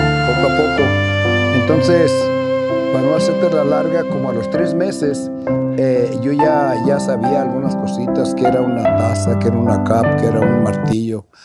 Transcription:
0.00 0.76 D2 soft
0.00 0.79 F5 medium
0.36 0.75 C4 soft
0.36 0.75 F4 soft
0.77 1.69 G2 soft
0.77 1.70 D5 medium
1.25 1.69 B3 soft
1.25 1.69 F4 soft
1.71 3.61 C3 soft
1.71 4.51 C5 medium
2.21 2.68 C4 soft
2.69 3.14 C4 soft
2.69 3.14 E4 soft
3.18 3.92 G3 soft
3.65 4.38 C4 soft
4.10 4.84 G3 soft
4.54 4.99 C4 soft
4.54 4.99 E4 soft
4.54 5.48 D5 soft
5.03 5.49 C4 soft
5.47 7.22 C3 soft
5.47 6.41 C5 medium
5.95 6.40 C4 soft
6.39 6.80 C4 soft
6.39 6.81 E4 soft
6.39 7.25 A5 medium
6.84 7.50 G3 soft
7.24 7.91 C4 soft
7.24 8.47 G5 soft
7.66 8.31 G3 soft
8.07 8.43 C4 soft
8.07 8.44 E4 soft
8.45 8.87 C4 soft
8.45 8.86 F5 soft
8.85 10.41 G2 soft
8.85 10.05 E5 medium
9.26 9.90 G3 soft
9.66 10.02 B3 soft
9.66 10.02 D4 soft
10.03 10.67 D3 soft
10.03 10.43 D5 medium
10.42 10.93 G3 soft
10.42 10.93 B4 medium
10.83 10.93 D3 soft

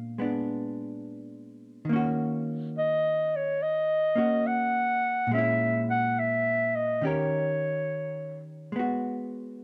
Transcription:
0.00 1.90 A#2 soft
0.00 0.17 G#3 soft
0.00 0.18 B3 soft
0.00 0.20 D4 medium
0.18 1.89 G#3 soft
0.18 1.90 B3 soft
0.18 1.91 D4 soft
1.85 5.28 D#3 soft
1.89 4.14 A#3 soft
1.89 4.16 C#4 medium
1.96 4.17 F#4 medium
2.78 3.37 D#5 medium
3.36 3.64 C#5 medium
3.62 4.48 D#5 medium
4.16 5.30 A#3 soft
4.16 5.31 C#4 soft
4.16 5.32 F#4 soft
4.47 5.32 F#5 medium
5.27 7.00 A#2 medium
5.31 7.02 G#3 medium
5.31 7.02 C#4 medium
5.31 5.85 E5 medium
5.38 7.04 E4 medium
5.90 6.21 F#5 medium
6.19 6.77 E5 medium
6.76 7.07 D#5 medium
7.02 8.74 D#3 soft
7.02 8.75 C#4 soft
7.02 8.76 G4 soft
7.02 8.48 C#5 medium
7.07 8.77 A#4 soft
8.72 9.64 G#3 soft
8.72 9.64 B3 soft
8.79 9.64 F#4 soft

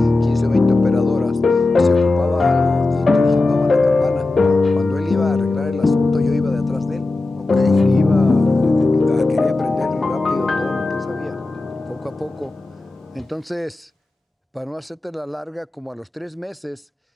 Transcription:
0.00 1.72 D#2 soft
0.00 0.91 A#2 soft
0.00 1.14 A#4 medium
0.54 1.72 G3 soft
0.54 1.72 C4 soft
0.54 1.72 D#4 soft
1.43 1.75 A#4 medium
1.75 4.34 F2 medium
1.75 2.40 C5 medium
2.40 3.45 C3 soft
2.40 3.05 F5 medium
3.06 4.35 D3 soft
3.06 4.35 A3 soft
3.06 4.36 D4 soft
3.06 3.71 D5 medium
3.70 4.38 C5 medium
4.37 7.46 G2 soft
4.37 6.62 A#4 medium
5.10 6.31 G3 soft
5.83 7.46 D3 soft
5.83 7.46 A#3 soft
5.83 7.47 D4 soft
7.49 11.19 C2 soft
7.49 9.17 C5 soft
7.65 11.35 G2 soft
7.80 11.49 C3 soft
7.96 11.65 D#3 soft
8.11 11.80 G3 soft
8.29 11.98 A#3 soft
8.46 12.15 C4 soft
8.63 12.32 D#4 soft
8.80 12.39 G4 soft
9.00 12.39 A#4 soft
9.19 12.39 C5 soft
9.38 12.38 D#5 soft
9.59 12.39 G5 soft
9.81 12.39 A#5 soft
10.02 12.39 C6 soft
10.25 12.39 D#6 soft
10.48 12.39 G6 soft

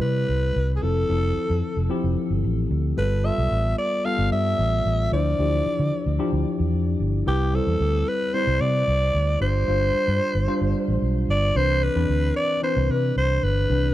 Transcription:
0.00 0.23 C3 loud
0.00 0.85 G3 medium
0.00 0.83 C4 medium
0.00 0.83 E4 medium
0.00 0.84 B4 medium
0.00 0.71 B4 loud
0.29 0.50 C2 medium
0.56 0.77 C2 loud
0.77 0.84 G#4 medium
0.82 1.04 F1 medium
0.82 1.07 F3 medium
0.82 1.07 C4 medium
0.82 1.08 E4 medium
0.82 1.90 A4 medium
0.82 1.08 A4 medium
1.09 1.31 F1 loud
1.09 1.84 F3 medium
1.09 1.84 C4 medium
1.09 1.84 E4 medium
1.09 1.84 A4 medium
1.50 1.61 F2 medium
1.77 1.87 F1 medium
1.90 2.89 F3 medium
1.90 2.89 C4 medium
1.90 2.89 E4 medium
1.90 2.90 G4 medium
2.04 2.14 F1 medium
2.30 2.41 G1 medium
2.44 2.65 A1 medium
2.71 2.92 D2 medium
2.97 3.29 G1 medium
2.97 3.22 G3 medium
2.97 3.22 B3 medium
2.97 3.22 F4 medium
2.97 3.22 A4 medium
2.97 3.27 B4 medium
3.24 3.99 G3 medium
3.24 3.99 B3 medium
3.24 3.99 F4 medium
3.24 3.99 A4 medium
3.24 3.78 E5 loud
3.38 3.49 B1 medium
3.51 3.73 A1 medium
3.78 4.07 D5 loud
4.05 5.04 G3 medium
4.05 5.04 B3 medium
4.05 5.04 F4 medium
4.05 5.04 A4 medium
4.05 4.32 F5 loud
4.18 4.29 G1 medium
4.32 4.53 G2 medium
4.32 5.08 E5 loud
4.59 4.80 A1 medium
4.85 5.07 A1 medium
5.12 5.33 D2 loud
5.12 5.37 F3 medium
5.12 5.37 D4 medium
5.12 5.37 E4 medium
5.12 5.37 C5 medium
5.12 6.16 D5 medium
5.39 5.60 D2 medium
5.39 5.45 E3 soft
5.39 6.13 D4 medium
5.39 6.14 E4 medium
5.39 6.14 G4 medium
5.45 6.16 F3 medium
5.79 5.90 D3 loud
6.06 6.17 D2 medium
6.19 7.18 F3 medium
6.19 7.18 D4 medium
6.19 7.19 E4 medium
6.19 7.19 G4 loud
6.33 6.43 D2 medium
6.60 6.70 E2 medium
6.73 6.94 F2 medium
7.00 7.21 G1 medium
7.26 7.59 C2 loud
7.26 7.51 G3 medium
7.26 7.51 C4 medium
7.26 7.51 E4 medium
7.26 7.56 G4 medium
7.26 7.52 B4 medium
7.53 8.28 G3 medium
7.53 8.28 C4 medium
7.53 8.28 E4 medium
7.53 8.10 A4 medium
7.53 8.28 C5 medium
7.67 7.77 E2 medium
7.80 8.02 D2 medium
8.09 8.35 B4 loud
8.33 9.33 G3 medium
8.33 9.33 C4 medium
8.33 9.33 E4 medium
8.33 8.62 C5 loud
8.33 9.33 C5 medium
8.47 8.58 C2 medium
8.61 8.82 C3 loud
8.61 9.41 D5 loud
8.88 9.09 C2 medium
9.14 9.36 D2 loud
9.40 9.62 G1 loud
9.40 9.66 G3 medium
9.40 9.66 D4 medium
9.40 9.66 F4 medium
9.40 10.98 C5 loud
9.40 9.66 C5 medium
9.67 9.89 G1 medium
9.67 10.42 G3 medium
9.67 10.42 D4 medium
9.67 10.42 F4 medium
9.67 10.43 C5 medium
9.95 muted fingered electric bass stroke soft
10.08 10.19 G2 loud
10.35 10.45 G1 medium
10.47 11.47 G3 medium
10.47 11.47 D4 medium
10.47 11.47 F4 medium
10.47 11.47 C5 loud
10.61 10.72 G1 medium
10.88 10.99 A1 medium
11.02 11.23 B1 medium
11.28 11.50 G1 medium
11.28 11.58 D5 loud
11.55 11.87 C2 medium
11.55 11.92 E3 medium
11.55 11.93 C4 medium
11.55 11.93 D4 medium
11.55 11.93 B4 medium
11.55 11.85 C5 loud
11.83 12.36 B4 loud
11.95 12.06 E2 medium
11.95 12.57 E3 medium
11.95 12.58 C4 medium
11.95 12.58 D4 medium
11.95 12.58 B4 medium
12.09 12.30 D2 medium
12.36 12.61 D5 loud
12.62 13.61 E3 medium
12.62 13.62 C4 medium
12.62 13.62 D4 medium
12.62 13.62 B4 medium
12.62 12.92 C5 loud
12.77 12.87 C2 medium
12.89 13.11 C3 loud
12.89 13.17 B4 medium
13.16 13.38 C2 medium
13.16 13.45 C5 loud
13.43 13.64 G1 loud
13.43 13.94 B4 loud
13.69 13.91 C2 loud
13.69 13.94 E3 medium
13.69 13.94 C4 medium
13.69 13.94 D4 medium
13.69 13.94 B4 medium

